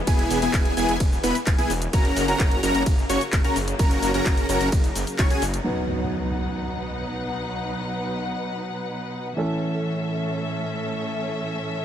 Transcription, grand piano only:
5.64 F#3 B3 D#4 B4
9.36 E3 A3 C#4 A4

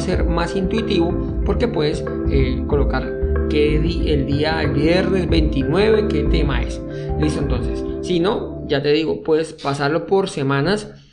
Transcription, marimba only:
0.13 C5
0.45 G4
0.78 E4
1.10 C4
1.42 C5
1.75 G4
2.07 E4
2.39 C4
2.71 C5
3.03 G4
3.36 E4
3.68 C4
4.00 C5
4.32 G4
4.65 E4
4.97 C4
5.29 C5
5.61 G4
5.93 E4
6.26 C4
6.58 C5
6.90 G4
7.09 G5
7.22 C4
7.41 G4
7.55 E4
7.73 C4

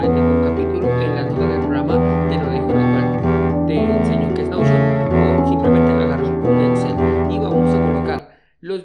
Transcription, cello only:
0.04 E2
0.83 B2
1.37 E2
1.90 E2
2.70 B2
3.22 E2
3.77 E2
4.57 C#3
5.10 E2
5.63 E2
6.42 B2
6.96 E2
7.51 E2

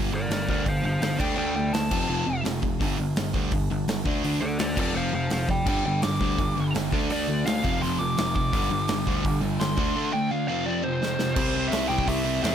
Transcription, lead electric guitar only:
0.14 A#4 D5
0.32 A#4 D5
0.50 A#4 D5
0.69 C5 F5
0.85 C5 F5
1.02 C5 F5
1.20 D5 G5
1.37 D5 G5
1.56 D5 G5
1.73 A5
4.41 A4 D5
4.59 A4 D5
4.80 A4 D5
4.96 C5 F5
5.15 C5 F5
5.32 C5 F5
5.50 D5 G5
5.68 D5 G5
5.85 D5 G5
6.04 D6
7.12 D5
7.47 F5
7.82 C6
7.99 D6
8.36 D6
9.60 C6
10.13 G5
10.31 F5
10.48 F5
10.66 D5
10.84 C5
11.35 C5
11.68 E5
11.88 G5
12.08 E5
12.43 E5

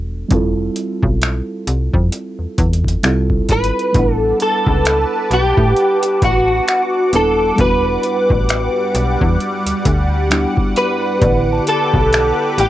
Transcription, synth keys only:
Already playing: G3 B3 D4 F#4 A4
0.28 G3 C4 E4
0.33 F4 A4
3.03 G3 C4 E4 F4 A4
3.92 G3 B3 D4
3.97 E4 F#5
7.12 G3 B3 D4 E4 A4
7.56 G3 B3 D4
7.60 E4 F#4
10.30 G3 B3 D4 E4 G4
11.19 D3 B3 G4
11.24 E4 F#5

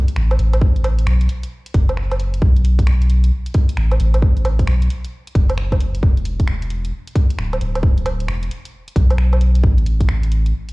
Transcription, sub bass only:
0.17 A1
0.39 A1
1.07 B1
1.74 F#1
2.42 B1
3.77 A1
4.00 A1
4.67 B1
5.35 F#1
6.03 E1
7.38 D1
7.61 D1
8.28 E1
8.96 B1
9.64 A1

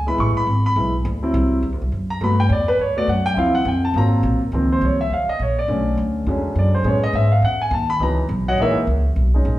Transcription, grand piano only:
0.07 G#3 B3 E4 B5
0.20 C#6
0.37 B5
0.66 B5
0.76 G#3 B3 E4
1.22 F#3 C4 E4
2.10 A#5
2.21 A3 B3 F#4 B5
2.40 G5
2.48 C#5
2.53 D5
2.68 B4
2.81 C#5
2.97 A3 B3 F#4 D5
3.09 F#5
3.26 G5
3.34 F3 C4 E4 E5
3.39 F5
3.55 F#5
3.68 G5
3.85 A5
3.96 F#3 A#3 C4 F4 A#5
4.53 D#3 F3 A#3 C4
4.72 C5
4.85 C#5
5.01 E5
5.13 F5
5.29 D#5
5.42 C#5
5.59 D5
5.68 D3 A3 C#4
6.27 D3 F#3 G#3 C#4
6.59 D5
6.75 C5
6.85 G#3 B3 C#4 C#5
7.04 D#5
7.15 E5
7.32 F5
7.45 F#5
7.62 G#5
7.74 A5
7.90 B5
8.00 E3 F#3 B3 D#4 A#5
8.48 F#4 C#5 D#5 F#5
8.60 E3 G#3 A#3 D#4 E4 A#4 C#5 E5
9.34 G#3 C#4 D#4

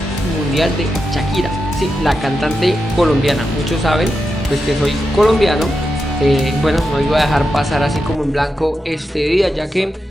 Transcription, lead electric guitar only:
0.95 G5
1.34 A5
1.73 B5
2.10 G5
3.99 C5
4.04 D5
5.25 F#5
5.62 F#5
6.80 A5

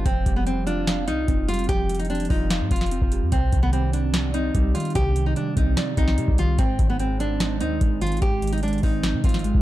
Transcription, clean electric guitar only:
0.05 F3
0.26 G3
0.46 C4
0.67 F4
0.87 F5
1.08 F4
1.28 C4
1.48 G3
1.69 F3
1.89 G3
2.10 C4
2.30 F4
2.51 F5
2.71 F4
2.92 C4
3.12 G3
3.32 C3
3.53 D#3
3.73 G3
3.94 C4
4.14 D5
4.34 C4
4.54 G3
4.75 D#3
4.95 C3
5.16 D#3
5.36 G3
5.57 C4
5.77 D5
5.97 C4
6.18 G3
6.38 D#3
6.59 G#2
6.79 D#3
6.99 G#3
7.19 C4
7.40 D#4
7.60 C4
7.81 G#3
8.02 D#3
8.22 G#2
8.43 D#3
8.63 G#3
8.83 C4
9.03 D#4
9.24 C4
9.44 G#3

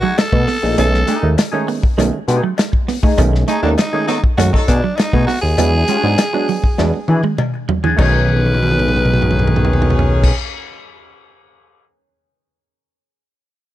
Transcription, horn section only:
3.62 F#3 D#4 A4
4.08 F#3 D#4 A4
4.53 F#3 D#4 A4
7.98 D#3 C#4 G#4

